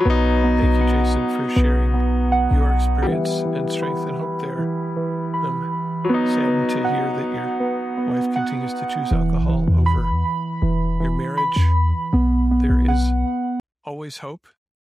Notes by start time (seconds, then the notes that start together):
0.00 F#3
0.05 B1 B3
0.10 D#4
0.44 B3
0.62 B1
0.81 F#5
1.56 B1 B3
1.94 B3
2.32 F#5
2.51 B1
3.02 G3
3.07 E3 B3
3.12 E4
3.45 E3
3.82 B5
4.58 E3
4.96 E3
5.34 B5
6.04 F#3
6.09 B3
6.14 D#4
6.47 B3
6.84 F#5
7.60 B3
7.97 B3
8.36 F#5
9.11 E1 E3
9.39 B1
9.49 E3
9.53 E1
9.68 E2
9.86 B5
9.96 F#1
10.10 E2
10.62 E1 E3
11.00 E3
11.37 B5
11.56 E2
12.13 B1 B3
12.51 B3
12.69 B1
12.88 F#5